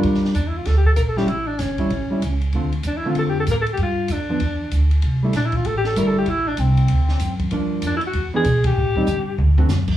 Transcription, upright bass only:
X:1
M:4/4
L:1/8
Q:"Swing" 1/4=193
K:Gdor
V:1 name="Upright bass" clef=bass
G,,2 E,,2 D,,2 B,,,2 | A,,,2 G,,,2 A,,, z ^C,,2 | D,,2 E,,2 F,,2 A,,2 | G,,2 F,,2 E,,2 D,,2 |
C,,2 B,,,2 A,,,2 G,,,2 | A,,,2 C,,2 D,,2 ^F,,2 | G,,2 F,,2 E,,2 =B,,2 | A,,2 G,,2 D,,2 ^F,,2 |]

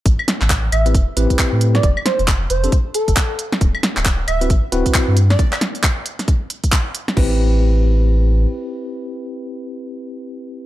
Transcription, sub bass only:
X:1
M:4/4
L:1/16
Q:"Swing 16ths" 1/4=135
K:Am
V:1 name="Sub bass" clef=bass
A,,, z2 A,,,3 A,,,2 E,,, z A,,, z2 A,,3 | F,,, z2 F,,,3 F,,, z4 F,,, z4 | D,,, z2 D,,,3 D,,,2 A,,, z D,,, z2 G,,3 | z16 |
A,,,12 z4 | z16 |]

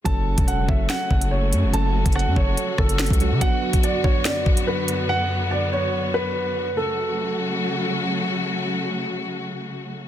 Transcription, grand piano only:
X:1
M:4/4
L:1/8
Q:1/4=143
K:F#m
V:1 name="Grand piano"
a2 f e f2 c2 | a2 f c2 A3 | f2 d c d2 B2 | f2 d c2 B3 |
A6 z2 | z8 |]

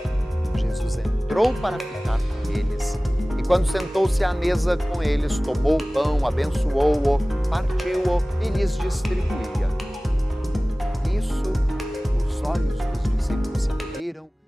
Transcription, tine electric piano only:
X:1
M:4/4
L:1/16
Q:"Swing 16ths" 1/4=120
K:Fphr
V:1 name="Tine electric piano"
[GBc]8- [GBc]2 [GBc] [GBc]4- [GBc] | [EAc]8- [EAc]2 [EAB]6 | [EAc]8- [EAc]2 [EAB]6 | [GBc]8- [GBc]2 [GBc]6 |
[GBc]8- [GBc]2 [GBc]6 | [EAc]8- [EAc]2 [EAB]6 | [EAc]8- [EAc]2 [EAB]6 |]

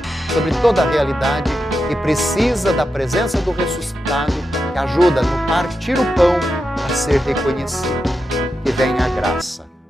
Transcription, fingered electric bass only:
X:1
M:4/4
L:1/8
Q:"Swing" 1/4=127
K:E
V:1 name="Fingered electric bass" clef=bass
E,,,2 B,,,2 C,,2 D,,,2 | E,,,2 B,,,2 B,,,2 G,,,2 | A,,,2 E,,2 C,,2 G,,,2 | A,,,2 E,,2 A,,,2 D,,,2 |
E,,,2 B,,,2 G,,,2 E,,,2 |]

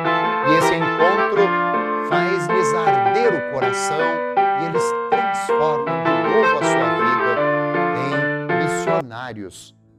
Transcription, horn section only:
X:1
M:4/4
L:1/8
Q:1/4=160
K:F
V:1 name="Horn section"
[FA]2 [Ac] [GB] [FA] [FA] [EG] [DF]- | [DF]3 z4 z | z8 | z8 |
[FA] [GB] [Ac] [GB] [FA]2 [EG] [DF]- | [DF]3 z4 z |]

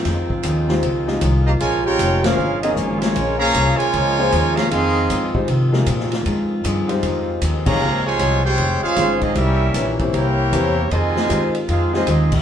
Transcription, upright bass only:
X:1
M:4/4
L:1/8
Q:"Swing" 1/4=155
K:Fm
V:1 name="Upright bass" clef=bass
F,,2 E,,2 D,,2 C,,2 | B,,,2 F,,,2 G,,,2 A,,,2 | B,,,2 C,, z D,,2 E,,2 | F,,2 A,,2 C,2 B,,2 |
A,,2 G,,2 F,,2 E,,2 | D,,2 C,,2 F,,, z A,,,2 | C,,2 B,,,2 C,,2 =E,,2 | F,,2 A,,2 F,,2 E,,2 |]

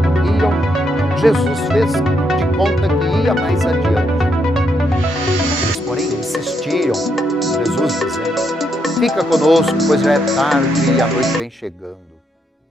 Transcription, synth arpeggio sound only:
X:1
M:4/4
L:1/16
Q:1/4=126
K:Edor
V:1 name="Synth arpeggio sound"
E F D F E B c B D F D B, f F e B | E F D F E B c B D F D B, f F e B | E F D F E B c B D F e F F E D E | E G D G E B c B D G D B, g G e B |
E G D G E B c B D G D B, g G e B | E G D G E B c B D G D B, g G e B |]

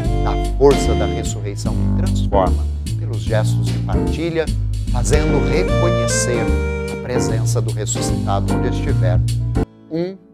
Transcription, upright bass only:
X:1
M:4/4
L:1/8
Q:"Swing" 1/4=150
K:Gm
V:1 name="Upright bass" clef=bass
G,,,4 D,,2 A,,,2 | G,,,3 z D,,2 A,,,2 | B,,,4 D,,2 _A,,,2 | G,,,4 B,,,4 |
D,,4 B,,,4 | G,,,4 B,,,3 G,,, |]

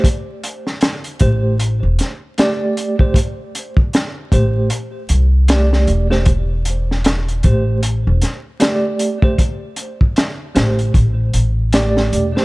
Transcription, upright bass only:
X:1
M:4/4
L:1/16
Q:"Swing 16ths" 1/4=77
K:Am
V:1 name="Upright bass" clef=bass
z6 A,,,3 E,,, z6 | z6 A,,,2 z2 C,,4 E,,,2- | E,,,6 A,,,3 E,,, z6 | z6 A,,,2 A,,,2 A,,,4 E,,, z |]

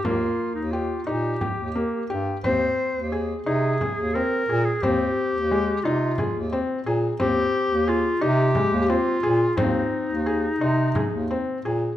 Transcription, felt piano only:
X:1
M:7/8
L:1/8
Q:1/4=88
K:Fdor
V:1 name="Felt piano"
B,2 G E G B, G | C2 A E A C A | C2 A, E A C A | C2 A E A, C A |
C2 A E A C A |]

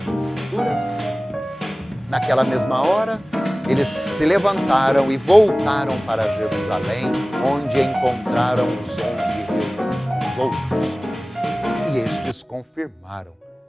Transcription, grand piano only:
X:1
M:4/4
L:1/8
Q:"Swing" 1/4=195
K:Ebm
V:1 name="Grand piano"
z3 g f2 e2 | d z4 g e2 | e2 [=cd] z4 z | e d c3 z3 |
z8 | ^d _d =B3 z3 | z e f g z4 | z d e [_f=f] z4 |
z [fg] a b z4 | z f3 e2 f z |]
V:2 name="Grand piano"
[A,B,E=G] z2 [A,C=DA]3 z2 | z6 z [A,B,D_F]- | [A,B,D_F]2 z3 [=G,B,DF] z [A,,_G,B,CE] | z4 z [G,B,CE] z [=A,D_F_A] |
z3 [=A,DE_A]3 z2 | z4 z [^G,=B,^D^F] z [^F,_B,_D=F] | z4 z [G,B,=CE] z [F,A,CE] | z4 z [F,A,=CE] z [G,B,CG] |
z4 z [G,=A,=CE] z [_A,B,DA] | z3 [A,B,DF] z4 |]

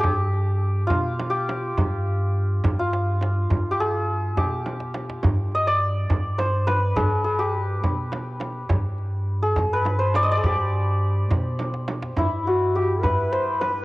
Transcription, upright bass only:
X:1
M:6/8
L:1/8
Q:3/8=69
K:none
V:1 name="Upright bass" clef=bass
G,,3 B,,3 | G,,3 G,,3 | G,,3 B,,3 | G,,3 G,,3 |
G,,3 B,,3 | G,,3 G,,3 | G,,3 B,,3 | G,,3 G,,3 |]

